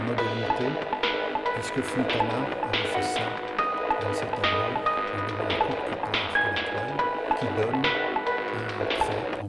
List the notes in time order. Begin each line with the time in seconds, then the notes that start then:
Already playing: G#1 G#3 D#4 D#5, noise sweep
0.08 closed hi-hat
0.18 G#1 B4 B5, kick, closed hi-hat, crash, ride
0.39 A1
0.50 closed hi-hat, low woodblock
0.61 G#1, closed hi-hat, ride
0.82 kick, closed hi-hat
0.93 G#1, low woodblock
1.03 B4 B5, snare, closed hi-hat, ride
1.14 G#1
1.35 kick, low woodblock
1.46 B4 B5, closed hi-hat, ride
1.56 G#1
1.67 closed hi-hat
1.78 closed hi-hat
1.88 closed hi-hat, ride
1.99 A1
2.10 snare
2.20 G#1, closed hi-hat, low woodblock
2.31 closed hi-hat, ride
2.42 B1
2.52 kick, closed hi-hat
2.63 G#1, low woodblock
2.73 snare, closed hi-hat, ride
2.84 G#1
2.95 F#4 F#5
3.05 kick
3.16 snare, closed hi-hat, ride
3.27 G#1
3.37 kick, closed hi-hat
3.48 closed hi-hat
3.58 G#1 D#5 D#6, kick, closed hi-hat, ride
3.80 A1
3.90 closed hi-hat, low woodblock
4.01 G#1, closed hi-hat, ride
4.22 kick, closed hi-hat
4.33 G#1, low woodblock
4.44 D#5 D#6, snare, closed hi-hat, ride
4.54 G#1
4.76 kick, low woodblock
4.86 D#5 D#6, closed hi-hat, ride
4.97 G#1
5.07 closed hi-hat
5.18 closed hi-hat
5.29 closed hi-hat, ride
5.39 A1
5.50 snare
5.61 G#1, closed hi-hat, low woodblock
5.71 closed hi-hat, ride
5.82 B1
5.93 kick, closed hi-hat
6.03 G#1, low woodblock
6.14 snare, closed hi-hat, ride
6.25 G#1
6.35 G#5 G#6
6.46 D#1, kick
6.56 snare, closed hi-hat, ride
6.78 kick, closed hi-hat
6.88 closed hi-hat
6.99 G#1 F#4 B4 B5, kick, closed hi-hat, ride
7.20 A1
7.31 closed hi-hat, low woodblock
7.41 G#1, closed hi-hat, ride
7.63 kick, closed hi-hat
7.73 G#1, low woodblock
7.84 B4 B5, snare, closed hi-hat, ride
7.95 G#1
8.16 kick, low woodblock
8.27 B4 B5, closed hi-hat, ride
8.37 G#1
8.48 closed hi-hat
8.59 closed hi-hat
8.69 closed hi-hat, ride
8.80 A1
8.90 snare
9.01 G#1, closed hi-hat, low woodblock
9.12 closed hi-hat, ride
9.22 B1
9.33 kick, closed hi-hat